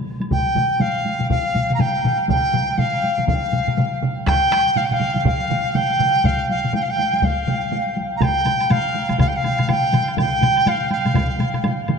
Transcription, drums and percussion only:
0.21 taiko high medium
0.21 high woodblock soft
0.31 taiko medium
0.31 taiko low-mid medium
0.31 taiko mid medium
0.31 taiko high medium
0.45 taiko high soft
0.55 taiko low-mid medium
0.55 taiko mid medium
0.55 taiko high soft
0.70 taiko high soft
0.80 taiko low-mid medium
0.80 taiko mid medium
0.80 taiko high medium
0.95 taiko high soft
1.05 taiko high soft
1.20 taiko low-mid medium
1.20 taiko mid medium
1.20 taiko high soft
1.30 taiko medium
1.30 taiko low-mid medium
1.30 taiko mid medium
1.30 taiko high medium
1.45 taiko high soft
1.54 taiko low-mid medium
1.54 taiko mid medium
1.54 taiko high soft
1.69 taiko low-mid medium
1.69 taiko mid medium
1.69 taiko high soft
1.79 taiko low-mid medium
1.79 taiko mid medium
1.79 taiko high medium
1.94 taiko high soft
2.03 taiko low-mid medium
2.03 taiko mid medium
2.03 taiko high soft
2.18 taiko high soft
2.28 taiko medium
2.28 taiko low-mid medium
2.28 taiko mid medium
2.28 taiko high medium
2.43 taiko high soft
2.53 taiko low-mid medium
2.53 taiko mid medium
2.53 taiko high soft
2.68 taiko high soft
2.78 taiko low-mid medium
2.78 taiko mid medium
2.78 taiko high medium
2.93 taiko high soft
3.02 taiko high soft
3.17 taiko low-mid medium
3.17 taiko mid medium
3.17 taiko high soft
3.27 taiko loud
3.27 taiko low-mid medium
3.27 taiko mid medium
3.27 taiko high medium
3.42 taiko high soft
3.52 taiko low-mid medium
3.52 taiko mid medium
3.52 taiko high soft
3.67 taiko low-mid medium
3.67 taiko mid medium
3.67 taiko high soft
3.77 taiko low-mid medium
3.77 taiko mid medium
3.77 taiko high medium
3.92 taiko high soft
4.02 taiko low-mid medium
4.02 taiko mid medium
4.02 taiko high soft
4.17 taiko high soft
4.26 taiko rim medium
4.26 taiko loud
4.26 taiko high medium
4.41 taiko high soft
4.51 taiko rim medium
4.51 taiko high soft
4.66 taiko high soft
4.76 taiko low-mid medium
4.76 taiko mid medium
4.76 taiko high medium
4.91 taiko low-mid medium
4.91 taiko mid medium
4.91 taiko high soft
5.01 taiko low-mid medium
5.01 taiko mid medium
5.01 taiko high soft
5.15 taiko low-mid medium
5.15 taiko mid medium
5.15 taiko high soft
5.25 taiko loud
5.25 taiko low-mid medium
5.25 taiko mid medium
5.25 taiko high medium
5.40 taiko high soft
5.50 taiko low-mid medium
5.50 taiko mid medium
5.50 taiko high soft
5.65 taiko high soft
5.75 taiko low-mid medium
5.75 taiko mid medium
5.75 taiko high medium
5.89 taiko high soft
5.99 taiko low-mid medium
5.99 taiko mid medium
5.99 taiko high soft
6.14 taiko high soft
6.24 taiko loud
6.24 taiko low-mid medium
6.24 taiko mid medium
6.24 taiko high medium
6.39 taiko high soft
6.49 taiko high soft
6.64 taiko low-mid medium
6.64 taiko mid medium
6.64 taiko high soft
6.73 taiko low-mid medium
6.73 taiko mid medium
6.73 taiko high medium
6.89 taiko high soft
6.98 taiko high soft
7.13 taiko high soft
7.22 taiko loud
7.22 taiko high medium
7.38 taiko high soft
7.47 taiko low-mid medium
7.47 taiko mid medium
7.47 taiko high medium
7.62 taiko high soft
7.72 taiko high medium
7.87 taiko high soft
7.96 taiko high soft
8.11 taiko high soft
8.21 taiko medium
8.21 taiko low-mid medium
8.21 taiko mid medium
8.21 taiko high medium
8.21 high woodblock medium
8.36 taiko high soft
8.45 taiko low-mid medium
8.45 taiko mid medium
8.45 taiko high medium
8.45 high woodblock soft
8.60 taiko high soft
8.60 high woodblock soft
8.70 taiko low-mid medium
8.70 taiko mid medium
8.70 taiko high medium
8.70 high woodblock medium
8.85 taiko high soft
8.94 taiko high medium
9.09 taiko low-mid medium
9.09 taiko mid medium
9.09 taiko high soft
9.09 high woodblock soft
9.19 taiko loud
9.19 taiko low-mid loud
9.19 taiko mid medium
9.19 taiko high medium
9.19 high woodblock medium
9.33 taiko high soft
9.43 taiko low-mid medium
9.43 taiko mid medium
9.43 taiko high medium
9.43 high woodblock soft
9.58 taiko low-mid medium
9.58 taiko mid medium
9.58 taiko high soft
9.58 high woodblock soft
9.68 taiko low-mid medium
9.68 taiko mid medium
9.68 taiko high medium
9.68 high woodblock medium
9.83 taiko high soft
9.92 taiko low-mid medium
9.92 taiko mid medium
9.92 taiko high soft
9.92 high woodblock soft
10.07 taiko high soft
10.07 high woodblock soft
10.17 taiko loud
10.17 taiko low-mid medium
10.17 taiko mid medium
10.17 taiko high medium
10.17 high woodblock medium
10.32 taiko high soft
10.42 taiko low-mid medium
10.42 taiko mid medium
10.42 taiko high medium
10.42 high woodblock soft
10.56 taiko high soft
10.56 high woodblock soft
10.66 taiko low-mid medium
10.66 taiko mid medium
10.66 taiko high medium
10.66 high woodblock medium
10.81 taiko high soft
10.91 taiko high medium
10.91 high woodblock soft
11.05 taiko low-mid medium
11.05 taiko mid medium
11.05 taiko high medium
11.05 high woodblock soft
11.14 taiko loud
11.14 taiko low-mid loud
11.14 taiko mid loud
11.14 taiko high medium
11.14 high woodblock medium
11.30 taiko high soft
11.39 taiko low-mid medium
11.39 taiko mid medium
11.39 taiko high medium
11.39 high woodblock soft
11.54 taiko low-mid medium
11.54 taiko mid medium
11.54 taiko high soft
11.54 high woodblock soft
11.64 taiko low-mid medium
11.64 taiko mid loud
11.64 taiko high medium
11.64 high woodblock medium
11.79 taiko high soft
11.88 taiko low-mid loud
11.88 taiko mid loud
11.88 taiko high medium
11.88 high woodblock soft

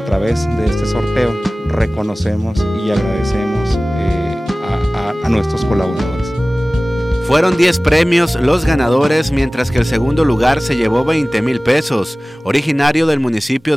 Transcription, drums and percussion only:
0.12 kick medium
0.27 closed hi-hat medium
0.51 closed hi-hat soft
0.67 kick medium
0.67 closed hi-hat medium
0.88 closed hi-hat soft
1.07 closed hi-hat medium
1.27 closed hi-hat soft
1.43 snare medium
1.43 clap medium
1.43 closed hi-hat medium
1.80 kick medium
1.80 closed hi-hat medium
2.04 closed hi-hat soft
2.21 closed hi-hat medium
2.40 closed hi-hat soft
2.57 kick medium
2.57 closed hi-hat medium
2.79 closed hi-hat soft
2.93 snare medium
2.93 clap medium
2.93 closed hi-hat medium
3.15 closed hi-hat soft
3.31 kick medium
3.31 closed hi-hat medium
3.55 closed hi-hat soft
3.71 kick medium
3.71 closed hi-hat medium
4.08 kick medium
4.08 closed hi-hat medium
4.30 closed hi-hat soft
4.46 snare medium
4.46 clap medium
4.46 closed hi-hat medium
4.69 closed hi-hat soft
4.84 kick medium
4.84 closed hi-hat medium
5.07 closed hi-hat soft
5.24 closed hi-hat medium
5.60 snare soft
5.60 closed hi-hat medium
5.82 closed hi-hat soft
5.96 snare medium
5.96 clap medium
5.96 closed hi-hat medium
6.18 kick medium
6.18 closed hi-hat soft
6.34 closed hi-hat medium
6.58 closed hi-hat soft
6.74 kick medium
6.74 closed hi-hat medium
6.98 snare soft
7.12 kick medium
7.12 closed hi-hat medium
7.33 closed hi-hat soft
7.49 snare medium
7.49 clap medium
7.49 closed hi-hat medium
7.72 closed hi-hat soft
7.87 kick medium
7.87 closed hi-hat medium
8.10 closed hi-hat soft
8.28 closed hi-hat medium
8.46 closed hi-hat soft
8.64 kick medium
8.64 closed hi-hat soft
8.86 closed hi-hat soft
9.01 snare medium
9.01 clap medium
9.01 closed hi-hat medium
9.39 kick medium
9.39 closed hi-hat medium
9.62 closed hi-hat soft
9.78 kick medium
9.78 ride bell medium

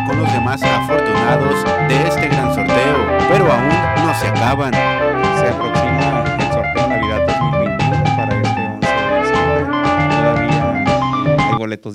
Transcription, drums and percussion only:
0.13 kick medium
0.26 snare medium
0.26 low agogo medium
0.37 low conga medium
0.63 kick medium
0.63 snare medium
0.63 low agogo medium
1.15 kick medium
1.15 snare medium
1.15 low agogo medium
1.28 high conga medium
1.40 low conga medium
1.66 kick medium
1.66 snare medium
1.66 low agogo medium
1.79 high conga medium
1.93 snare medium
1.93 low agogo medium
2.18 kick medium
2.30 snare medium
2.30 high conga medium
2.30 low agogo medium
2.42 low conga medium
2.69 kick medium
2.69 snare medium
2.69 low agogo medium
3.19 kick medium
3.19 snare medium
3.19 low agogo medium
3.33 high conga medium
3.44 low conga medium
3.70 kick medium
3.70 snare medium
3.70 high conga medium
3.70 low agogo medium
3.83 high conga medium
3.83 low conga medium
3.96 snare medium
3.96 low agogo medium
4.22 kick medium
4.22 snare soft
4.35 snare medium
4.35 low agogo medium
4.46 low conga medium
4.73 kick medium
4.73 snare medium
4.73 low agogo medium
5.23 kick medium
5.23 snare medium
5.23 low agogo medium
5.37 high conga medium
5.49 snare soft
5.49 low conga medium
5.75 kick medium
5.75 snare medium
5.75 high conga medium
5.75 low agogo medium
5.89 high conga medium
5.89 low conga medium
6.00 snare medium
6.00 low agogo medium
6.25 kick medium
6.25 snare soft
6.39 snare medium
6.39 low agogo medium
6.52 low conga medium
6.77 kick medium
6.77 snare medium
6.77 low agogo medium
7.28 kick medium
7.28 snare medium
7.28 low agogo medium
7.41 high conga medium
7.54 low conga medium
7.79 kick medium
7.79 snare medium
7.79 high conga medium
7.79 low agogo medium
7.93 snare soft
7.93 high conga medium
7.93 low conga medium
8.05 snare medium
8.05 low agogo medium
8.31 kick medium
8.44 snare medium
8.44 low agogo medium
8.82 kick medium
8.82 snare medium
8.82 low agogo medium
8.96 snare soft
9.33 kick medium
9.33 snare medium
9.33 low agogo medium
9.46 high conga medium
9.59 low conga medium
9.84 kick medium
9.84 snare medium
9.84 low agogo medium
9.97 snare soft
9.97 high conga medium
9.97 low conga medium
10.10 snare medium
10.10 low agogo medium
10.34 kick medium
10.34 high conga medium
10.48 snare medium
10.48 high conga medium
10.48 low agogo medium
10.60 low conga medium
10.86 kick medium
10.86 snare medium
10.86 crash medium
10.86 low agogo medium
11.25 high conga medium
11.38 kick medium
11.38 snare medium
11.38 low agogo medium

